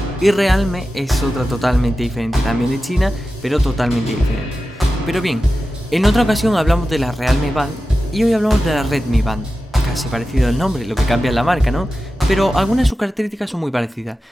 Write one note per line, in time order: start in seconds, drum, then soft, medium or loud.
0.19 hi-hat pedal medium
0.19 open hi-hat medium
0.19 tambourine medium
0.49 kick loud
0.49 hi-hat pedal medium
0.49 open hi-hat loud
0.49 tambourine medium
0.80 hi-hat pedal medium
0.80 open hi-hat medium
0.80 tambourine medium
1.10 kick loud
1.10 snare loud
1.10 clap medium
1.10 hi-hat pedal medium
1.10 open hi-hat medium
1.10 tambourine medium
1.42 floor tom medium
1.42 hi-hat pedal medium
1.42 open hi-hat medium
1.42 tambourine soft
1.73 kick loud
1.73 hi-hat pedal medium
1.73 open hi-hat medium
1.73 tambourine soft
2.04 hi-hat pedal medium
2.04 open hi-hat medium
2.04 tambourine medium
2.34 kick loud
2.34 snare loud
2.34 clap medium
2.34 hi-hat pedal medium
2.34 open hi-hat medium
2.34 tambourine medium
2.66 hi-hat pedal medium
2.66 open hi-hat medium
2.66 tambourine medium
2.96 kick loud
2.96 hi-hat pedal medium
2.96 open hi-hat loud
2.96 tambourine medium
3.27 hi-hat pedal medium
3.27 open hi-hat medium
3.27 tambourine medium
3.43 open hi-hat medium
3.58 kick loud
3.58 snare medium
3.58 tambourine medium
3.89 snare medium
4.05 snare medium
4.20 kick loud
4.20 crash loud
4.20 tambourine soft
4.51 hi-hat pedal medium
4.51 open hi-hat medium
4.51 tambourine medium
4.81 kick loud
4.81 snare loud
4.81 clap medium
4.81 hi-hat pedal medium
4.81 open hi-hat medium
4.81 tambourine loud
5.13 hi-hat pedal medium
5.13 open hi-hat medium
5.13 tambourine medium
5.43 kick loud
5.43 hi-hat pedal medium
5.43 open hi-hat loud
5.43 tambourine medium
5.74 hi-hat pedal medium
5.74 open hi-hat medium
5.74 tambourine medium
6.05 kick loud
6.05 snare loud
6.05 clap medium
6.05 hi-hat pedal medium
6.05 open hi-hat medium
6.05 tambourine medium
6.36 floor tom medium
6.36 hi-hat pedal medium
6.36 open hi-hat medium
6.52 open hi-hat medium
6.67 kick loud
6.67 hi-hat pedal medium
6.67 open hi-hat medium
6.82 hi-hat pedal medium
6.98 hi-hat pedal medium
6.98 open hi-hat medium
6.98 tambourine medium
7.28 kick loud
7.28 snare loud
7.28 clap medium
7.28 hi-hat pedal medium
7.28 open hi-hat medium
7.28 tambourine medium
7.59 hi-hat pedal medium
7.59 open hi-hat medium
7.59 tambourine medium
7.90 kick loud
7.90 hi-hat pedal medium
7.90 open hi-hat loud
7.90 tambourine medium
8.20 hi-hat pedal medium
8.20 open hi-hat medium
8.20 tambourine medium
8.37 open hi-hat medium
8.52 kick loud
8.52 snare loud
8.52 clap medium
8.52 hi-hat pedal medium
8.52 open hi-hat medium
8.52 tambourine medium
8.68 hi-hat pedal medium
8.83 floor tom medium
8.83 hi-hat pedal medium
8.83 open hi-hat medium
8.83 tambourine soft
8.99 open hi-hat medium
9.13 kick loud
9.13 hi-hat pedal medium
9.13 open hi-hat medium
9.13 tambourine soft
9.29 hi-hat pedal medium
9.44 hi-hat pedal medium
9.44 open hi-hat medium
9.44 tambourine medium
9.75 kick loud
9.75 snare loud
9.75 clap medium
9.75 hi-hat pedal medium
9.75 open hi-hat medium
9.75 tambourine medium
10.06 hi-hat pedal medium
10.06 open hi-hat medium
10.06 tambourine medium
10.37 kick loud
10.37 hi-hat pedal medium
10.37 open hi-hat loud
10.37 tambourine medium
10.68 hi-hat pedal medium
10.68 open hi-hat medium
10.68 tambourine medium
10.98 kick loud
10.98 snare loud
10.98 clap medium
10.98 hi-hat pedal medium
10.98 open hi-hat medium
10.98 tambourine medium
11.29 floor tom medium
11.29 hi-hat pedal medium
11.29 open hi-hat medium
11.60 kick loud
11.60 hi-hat pedal medium
11.60 open hi-hat medium
11.60 tambourine soft
11.91 hi-hat pedal medium
11.91 open hi-hat medium
11.91 tambourine medium
12.21 kick loud
12.21 snare loud
12.21 clap medium
12.21 hi-hat pedal medium
12.21 open hi-hat medium
12.21 tambourine medium
12.53 floor tom medium
12.53 hi-hat pedal medium
12.53 open hi-hat medium
12.53 tambourine medium
12.83 kick loud
12.83 hi-hat pedal medium
12.83 open hi-hat loud
12.83 tambourine medium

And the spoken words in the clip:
Y Realme es otra totalmente diferente, también de China, pero totalmente diferente. Pero bien, en otra ocasión hablamos de la Realme Band y hoy hablamos de la Redmi Band casi parecido el nombre, lo que cambia es la marca, ¿no? Pero algunas de sus características son muy parecidas.